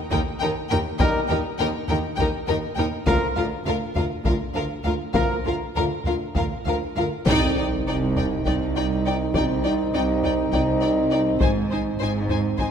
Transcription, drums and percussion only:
0.12 taiko
1.00 taiko
1.89 taiko low
2.18 taiko
3.07 taiko
3.96 taiko low
4.25 taiko
5.14 taiko
6.05 taiko low
6.35 taiko
7.27 taiko
8.16 taiko low
8.46 taiko
9.34 taiko
10.23 taiko low
10.52 taiko
11.40 taiko
12.29 taiko low
12.58 taiko

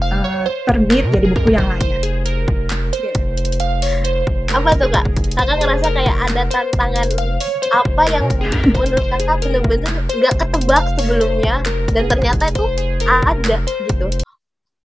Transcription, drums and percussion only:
0.69 kick
0.91 clap
1.14 kick
1.36 kick
1.47 kick
1.58 kick
1.81 kick, closed hi-hat
2.03 closed hi-hat
2.26 closed hi-hat
2.48 kick
2.70 clap, closed hi-hat
2.93 closed hi-hat
3.15 kick, closed hi-hat
3.37 closed hi-hat
3.45 closed hi-hat
3.52 closed hi-hat
3.60 closed hi-hat
3.82 open hi-hat
4.05 closed hi-hat
4.27 kick
4.49 clap, closed hi-hat
4.72 kick, closed hi-hat
4.94 kick, closed hi-hat
5.05 kick
5.17 kick, closed hi-hat
5.24 closed hi-hat
5.31 closed hi-hat
5.39 kick, closed hi-hat
5.61 closed hi-hat
5.84 closed hi-hat
6.06 kick
6.28 clap, closed hi-hat
6.51 closed hi-hat
6.73 kick, closed hi-hat
6.96 closed hi-hat
7.03 closed hi-hat
7.11 closed hi-hat
7.18 closed hi-hat
7.40 open hi-hat
7.63 closed hi-hat
7.85 kick
8.07 clap, closed hi-hat
8.30 kick, closed hi-hat
8.52 kick, closed hi-hat
8.64 kick
8.75 kick, closed hi-hat
8.86 closed hi-hat
8.97 kick, closed hi-hat
9.20 closed hi-hat
9.42 closed hi-hat
9.64 kick
9.87 clap, closed hi-hat
10.10 closed hi-hat
10.31 kick, closed hi-hat
10.54 closed hi-hat
10.61 closed hi-hat
10.69 closed hi-hat
10.76 closed hi-hat
10.99 open hi-hat
11.21 closed hi-hat
11.43 kick
11.65 clap, closed hi-hat
11.88 kick, closed hi-hat
12.10 kick, closed hi-hat
12.22 kick
12.33 kick, closed hi-hat
12.40 closed hi-hat
12.48 closed hi-hat
12.55 kick, closed hi-hat
12.78 closed hi-hat
13.00 closed hi-hat
13.22 kick
13.45 clap, closed hi-hat
13.68 closed hi-hat
13.89 kick, closed hi-hat
14.12 closed hi-hat
14.20 closed hi-hat

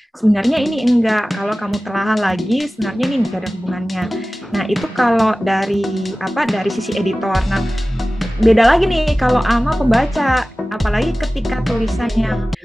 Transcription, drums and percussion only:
0.44 closed hi-hat
0.57 high conga
0.66 closed hi-hat
0.78 closed hi-hat
0.87 closed hi-hat
1.09 closed hi-hat
1.31 snare, closed hi-hat
1.52 closed hi-hat
1.73 closed hi-hat, high conga
2.17 closed hi-hat
2.30 high conga
2.39 closed hi-hat
2.51 closed hi-hat
2.60 closed hi-hat
2.81 closed hi-hat, high conga
3.03 snare, closed hi-hat
3.25 closed hi-hat
3.46 closed hi-hat, high conga
3.90 closed hi-hat
4.02 high conga
4.11 closed hi-hat
4.24 closed hi-hat
4.33 closed hi-hat
4.53 closed hi-hat, high conga
4.76 snare, closed hi-hat
4.98 closed hi-hat
5.19 closed hi-hat, high conga
5.62 closed hi-hat
5.74 high conga
5.84 closed hi-hat
5.97 closed hi-hat
6.05 closed hi-hat
6.27 closed hi-hat
6.49 snare, closed hi-hat
6.70 closed hi-hat
6.92 closed hi-hat, high conga
7.35 kick, closed hi-hat, crash
7.56 closed hi-hat
7.69 closed hi-hat
7.78 closed hi-hat
7.99 closed hi-hat
8.21 snare, closed hi-hat
8.43 closed hi-hat
8.64 closed hi-hat
9.08 kick, closed hi-hat
9.29 closed hi-hat
9.42 closed hi-hat
9.51 closed hi-hat
9.72 closed hi-hat
9.94 snare, closed hi-hat
10.15 closed hi-hat
10.28 kick
10.37 closed hi-hat
10.80 kick, closed hi-hat
11.02 closed hi-hat
11.15 closed hi-hat
11.23 closed hi-hat
11.45 closed hi-hat
11.66 snare, closed hi-hat
11.88 closed hi-hat
12.10 closed hi-hat

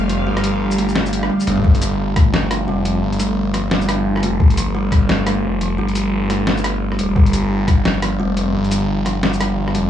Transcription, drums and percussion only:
0.09 closed hi-hat
0.37 cross-stick, closed hi-hat
0.44 closed hi-hat
0.71 shaker
0.78 closed hi-hat
0.89 shaker
0.95 snare
1.06 shaker
1.13 closed hi-hat
1.23 cross-stick
1.40 shaker
1.47 cross-stick, closed hi-hat, high tom
1.57 mid tom
1.64 kick
1.75 closed hi-hat
1.82 closed hi-hat, shaker
2.16 kick, cross-stick, closed hi-hat
2.34 cross-stick, snare
2.51 cross-stick, closed hi-hat
2.85 closed hi-hat
3.13 closed hi-hat
3.20 closed hi-hat, shaker
3.54 cross-stick, closed hi-hat
3.71 snare
3.81 shaker
3.89 cross-stick, closed hi-hat
4.16 cross-stick
4.21 cross-stick, closed hi-hat
4.40 kick
4.50 closed hi-hat
4.57 closed hi-hat, shaker
4.92 kick, cross-stick, closed hi-hat
5.09 cross-stick, snare
5.26 cross-stick, closed hi-hat
5.61 closed hi-hat
5.88 closed hi-hat
5.95 closed hi-hat, shaker
6.30 cross-stick, closed hi-hat
6.47 snare
6.57 shaker
6.64 cross-stick, closed hi-hat
6.92 cross-stick
6.99 closed hi-hat
7.16 kick
7.26 closed hi-hat
7.33 closed hi-hat, shaker
7.68 kick, cross-stick, closed hi-hat
7.85 cross-stick, snare
8.02 cross-stick, closed hi-hat
8.37 closed hi-hat
8.64 closed hi-hat
8.71 closed hi-hat, shaker
9.06 cross-stick, closed hi-hat
9.23 snare
9.33 shaker
9.41 cross-stick, closed hi-hat
9.68 cross-stick
9.75 closed hi-hat

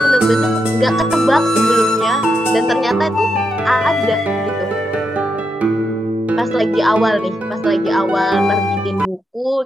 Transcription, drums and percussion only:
0.21 shaker
0.44 shaker
0.55 shaker
0.66 shaker
1.11 shaker
1.56 shaker
1.78 shaker
2.23 shaker
2.34 shaker
2.46 shaker

